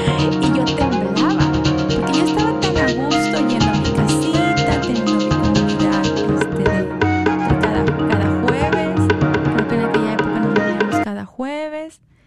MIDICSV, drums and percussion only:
0, 0, Header, 1, 3, 480
1, 0, Start_track
1, 0, Tempo, 487805
1, 425, Time_signature, 4, 2, 24, 8
1, 10859, End_track
2, 0, Start_track
2, 0, Title_t, "Shekere"
2, 186, Note_on_c, 9, 82, 85
2, 284, Note_off_c, 9, 82, 0
2, 311, Note_on_c, 9, 82, 36
2, 409, Note_off_c, 9, 82, 0
2, 422, Note_on_c, 9, 82, 48
2, 520, Note_off_c, 9, 82, 0
2, 659, Note_on_c, 9, 82, 76
2, 757, Note_off_c, 9, 82, 0
2, 787, Note_on_c, 9, 82, 34
2, 885, Note_off_c, 9, 82, 0
2, 902, Note_on_c, 9, 82, 49
2, 1001, Note_off_c, 9, 82, 0
2, 1147, Note_on_c, 9, 82, 74
2, 1246, Note_off_c, 9, 82, 0
2, 1276, Note_on_c, 9, 82, 32
2, 1374, Note_off_c, 9, 82, 0
2, 1383, Note_on_c, 9, 82, 45
2, 1482, Note_off_c, 9, 82, 0
2, 1510, Note_on_c, 9, 82, 30
2, 1609, Note_off_c, 9, 82, 0
2, 1622, Note_on_c, 9, 82, 77
2, 1720, Note_off_c, 9, 82, 0
2, 1753, Note_on_c, 9, 82, 35
2, 1852, Note_off_c, 9, 82, 0
2, 1869, Note_on_c, 9, 82, 44
2, 1967, Note_off_c, 9, 82, 0
2, 2102, Note_on_c, 9, 82, 87
2, 2201, Note_off_c, 9, 82, 0
2, 2233, Note_on_c, 9, 82, 36
2, 2331, Note_off_c, 9, 82, 0
2, 2347, Note_on_c, 9, 82, 46
2, 2446, Note_off_c, 9, 82, 0
2, 2583, Note_on_c, 9, 82, 84
2, 2681, Note_off_c, 9, 82, 0
2, 2711, Note_on_c, 9, 82, 35
2, 2810, Note_off_c, 9, 82, 0
2, 2831, Note_on_c, 9, 82, 50
2, 2929, Note_off_c, 9, 82, 0
2, 3063, Note_on_c, 9, 82, 81
2, 3161, Note_off_c, 9, 82, 0
2, 3194, Note_on_c, 9, 82, 35
2, 3293, Note_off_c, 9, 82, 0
2, 3303, Note_on_c, 9, 82, 43
2, 3401, Note_off_c, 9, 82, 0
2, 3436, Note_on_c, 9, 82, 33
2, 3534, Note_off_c, 9, 82, 0
2, 3548, Note_on_c, 9, 82, 77
2, 3647, Note_off_c, 9, 82, 0
2, 3676, Note_on_c, 9, 82, 35
2, 3774, Note_off_c, 9, 82, 0
2, 3785, Note_on_c, 9, 82, 49
2, 3883, Note_off_c, 9, 82, 0
2, 4022, Note_on_c, 9, 82, 76
2, 4120, Note_off_c, 9, 82, 0
2, 4149, Note_on_c, 9, 82, 33
2, 4247, Note_off_c, 9, 82, 0
2, 4269, Note_on_c, 9, 82, 44
2, 4367, Note_off_c, 9, 82, 0
2, 4499, Note_on_c, 9, 82, 81
2, 4597, Note_off_c, 9, 82, 0
2, 4635, Note_on_c, 9, 82, 33
2, 4733, Note_off_c, 9, 82, 0
2, 4748, Note_on_c, 9, 82, 43
2, 4847, Note_off_c, 9, 82, 0
2, 4869, Note_on_c, 9, 82, 34
2, 4968, Note_off_c, 9, 82, 0
2, 4987, Note_on_c, 9, 82, 80
2, 5085, Note_off_c, 9, 82, 0
2, 5113, Note_on_c, 9, 82, 36
2, 5211, Note_off_c, 9, 82, 0
2, 5223, Note_on_c, 9, 82, 43
2, 5322, Note_off_c, 9, 82, 0
2, 5351, Note_on_c, 9, 82, 30
2, 5450, Note_off_c, 9, 82, 0
2, 5463, Note_on_c, 9, 82, 83
2, 5561, Note_off_c, 9, 82, 0
2, 5595, Note_on_c, 9, 82, 35
2, 5693, Note_off_c, 9, 82, 0
2, 5703, Note_on_c, 9, 82, 44
2, 5801, Note_off_c, 9, 82, 0
2, 5829, Note_on_c, 9, 82, 34
2, 5927, Note_off_c, 9, 82, 0
2, 5942, Note_on_c, 9, 82, 78
2, 6041, Note_off_c, 9, 82, 0
2, 6067, Note_on_c, 9, 82, 35
2, 6165, Note_off_c, 9, 82, 0
2, 10859, End_track
3, 0, Start_track
3, 0, Title_t, "Drums"
3, 66, Note_on_c, 9, 63, 99
3, 165, Note_off_c, 9, 63, 0
3, 179, Note_on_c, 9, 63, 60
3, 278, Note_off_c, 9, 63, 0
3, 425, Note_on_c, 9, 63, 60
3, 523, Note_off_c, 9, 63, 0
3, 666, Note_on_c, 9, 63, 51
3, 764, Note_off_c, 9, 63, 0
3, 794, Note_on_c, 9, 64, 74
3, 892, Note_off_c, 9, 64, 0
3, 1375, Note_on_c, 9, 63, 88
3, 1473, Note_off_c, 9, 63, 0
3, 1515, Note_on_c, 9, 64, 73
3, 1613, Note_off_c, 9, 64, 0
3, 1626, Note_on_c, 9, 63, 83
3, 1724, Note_off_c, 9, 63, 0
3, 1854, Note_on_c, 9, 63, 56
3, 1952, Note_off_c, 9, 63, 0
3, 2343, Note_on_c, 9, 63, 57
3, 2441, Note_off_c, 9, 63, 0
3, 2584, Note_on_c, 9, 63, 56
3, 2682, Note_off_c, 9, 63, 0
3, 2711, Note_on_c, 9, 64, 72
3, 2809, Note_off_c, 9, 64, 0
3, 3545, Note_on_c, 9, 63, 84
3, 3551, Note_on_c, 9, 64, 84
3, 3643, Note_off_c, 9, 63, 0
3, 3650, Note_off_c, 9, 64, 0
3, 3673, Note_on_c, 9, 63, 79
3, 3772, Note_off_c, 9, 63, 0
3, 3786, Note_on_c, 9, 64, 70
3, 3884, Note_off_c, 9, 64, 0
3, 3910, Note_on_c, 9, 63, 93
3, 4008, Note_off_c, 9, 63, 0
3, 4017, Note_on_c, 9, 63, 50
3, 4116, Note_off_c, 9, 63, 0
3, 4270, Note_on_c, 9, 63, 59
3, 4368, Note_off_c, 9, 63, 0
3, 4497, Note_on_c, 9, 63, 60
3, 4596, Note_off_c, 9, 63, 0
3, 4619, Note_on_c, 9, 64, 80
3, 4717, Note_off_c, 9, 64, 0
3, 5222, Note_on_c, 9, 63, 101
3, 5320, Note_off_c, 9, 63, 0
3, 5345, Note_on_c, 9, 64, 84
3, 5443, Note_off_c, 9, 64, 0
3, 5464, Note_on_c, 9, 63, 86
3, 5562, Note_off_c, 9, 63, 0
3, 5700, Note_on_c, 9, 63, 56
3, 5798, Note_off_c, 9, 63, 0
3, 5950, Note_on_c, 9, 63, 53
3, 6048, Note_off_c, 9, 63, 0
3, 6185, Note_on_c, 9, 63, 58
3, 6283, Note_off_c, 9, 63, 0
3, 6310, Note_on_c, 9, 37, 86
3, 6409, Note_off_c, 9, 37, 0
3, 6416, Note_on_c, 9, 63, 61
3, 6515, Note_off_c, 9, 63, 0
3, 6551, Note_on_c, 9, 37, 75
3, 6559, Note_on_c, 9, 64, 90
3, 6650, Note_off_c, 9, 37, 0
3, 6657, Note_off_c, 9, 64, 0
3, 6903, Note_on_c, 9, 37, 85
3, 6903, Note_on_c, 9, 45, 84
3, 7001, Note_off_c, 9, 37, 0
3, 7001, Note_off_c, 9, 45, 0
3, 7145, Note_on_c, 9, 37, 73
3, 7243, Note_off_c, 9, 37, 0
3, 7378, Note_on_c, 9, 63, 104
3, 7378, Note_on_c, 9, 64, 98
3, 7476, Note_off_c, 9, 63, 0
3, 7477, Note_off_c, 9, 64, 0
3, 7502, Note_on_c, 9, 63, 86
3, 7512, Note_on_c, 9, 37, 87
3, 7600, Note_off_c, 9, 63, 0
3, 7610, Note_off_c, 9, 37, 0
3, 7624, Note_on_c, 9, 64, 75
3, 7722, Note_off_c, 9, 64, 0
3, 7743, Note_on_c, 9, 63, 103
3, 7754, Note_on_c, 9, 37, 86
3, 7841, Note_off_c, 9, 63, 0
3, 7852, Note_off_c, 9, 37, 0
3, 7866, Note_on_c, 9, 63, 61
3, 7964, Note_off_c, 9, 63, 0
3, 7993, Note_on_c, 9, 37, 73
3, 7993, Note_on_c, 9, 45, 86
3, 8092, Note_off_c, 9, 37, 0
3, 8092, Note_off_c, 9, 45, 0
3, 8095, Note_on_c, 9, 63, 67
3, 8193, Note_off_c, 9, 63, 0
3, 8345, Note_on_c, 9, 63, 66
3, 8347, Note_on_c, 9, 37, 92
3, 8443, Note_off_c, 9, 63, 0
3, 8445, Note_off_c, 9, 37, 0
3, 8470, Note_on_c, 9, 64, 92
3, 8568, Note_off_c, 9, 64, 0
3, 8587, Note_on_c, 9, 37, 76
3, 8685, Note_off_c, 9, 37, 0
3, 8826, Note_on_c, 9, 45, 88
3, 8925, Note_off_c, 9, 45, 0
3, 8952, Note_on_c, 9, 37, 96
3, 9051, Note_off_c, 9, 37, 0
3, 9065, Note_on_c, 9, 63, 113
3, 9163, Note_off_c, 9, 63, 0
3, 9186, Note_on_c, 9, 64, 87
3, 9194, Note_on_c, 9, 37, 96
3, 9285, Note_off_c, 9, 64, 0
3, 9292, Note_off_c, 9, 37, 0
3, 9299, Note_on_c, 9, 63, 104
3, 9398, Note_off_c, 9, 63, 0
3, 9432, Note_on_c, 9, 37, 82
3, 9530, Note_off_c, 9, 37, 0
3, 9540, Note_on_c, 9, 63, 72
3, 9638, Note_off_c, 9, 63, 0
3, 9784, Note_on_c, 9, 37, 93
3, 9788, Note_on_c, 9, 63, 65
3, 9882, Note_off_c, 9, 37, 0
3, 9887, Note_off_c, 9, 63, 0
3, 10023, Note_on_c, 9, 63, 64
3, 10026, Note_on_c, 9, 37, 79
3, 10122, Note_off_c, 9, 63, 0
3, 10124, Note_off_c, 9, 37, 0
3, 10264, Note_on_c, 9, 63, 62
3, 10362, Note_off_c, 9, 63, 0
3, 10391, Note_on_c, 9, 37, 92
3, 10393, Note_on_c, 9, 64, 84
3, 10489, Note_off_c, 9, 37, 0
3, 10492, Note_off_c, 9, 64, 0
3, 10632, Note_on_c, 9, 37, 94
3, 10730, Note_off_c, 9, 37, 0
3, 10747, Note_on_c, 9, 45, 90
3, 10845, Note_off_c, 9, 45, 0
3, 10859, End_track
0, 0, End_of_file